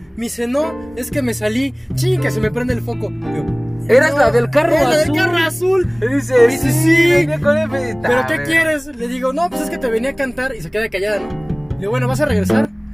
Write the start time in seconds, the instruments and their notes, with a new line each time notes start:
0.59 hollow-body jazz guitar A#3 D4 A4
0.64 hollow-body jazz guitar C5
1.12 upright bass A#2
1.90 upright bass C3
2.16 hollow-body jazz guitar D4 A4 C5
2.43 upright bass D3
2.69 upright bass A#2
3.22 hollow-body jazz guitar E3 A#3 D4
3.26 hollow-body jazz guitar G4
3.48 upright bass A#2
4.26 upright bass C3
4.78 upright bass C#3, hollow-body jazz guitar D#3 G3 C#4 F4
5.05 upright bass A#2
5.84 upright bass A#2
6.37 hollow-body jazz guitar D3 A3 C4 F4
6.62 upright bass C3
7.15 upright bass D3
7.42 upright bass A2
7.69 hollow-body jazz guitar A3 C4 F4
9.51 hollow-body jazz guitar G3 C4 D#4
11.08 hollow-body jazz guitar D3
11.13 hollow-body jazz guitar A3 C4
11.19 hollow-body jazz guitar F#4
11.30 upright bass D#3
11.49 upright bass D3
11.70 upright bass C#3
11.90 upright bass C3
12.10 upright bass D#2
12.29 upright bass F#2
12.49 upright bass A2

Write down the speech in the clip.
Me dice, no, es que me salí. Ching, que se me prende el foco. Le digo, Eras "No, la del carro era la azul. del carro azul. Y dice, Me dice, sí, sí. venía con F. ¿Pero qué quieres? Le digo, no, pues es que te venía a cantar. Y se queda callada, ¿no? Le digo, bueno, ¿vas a regresar?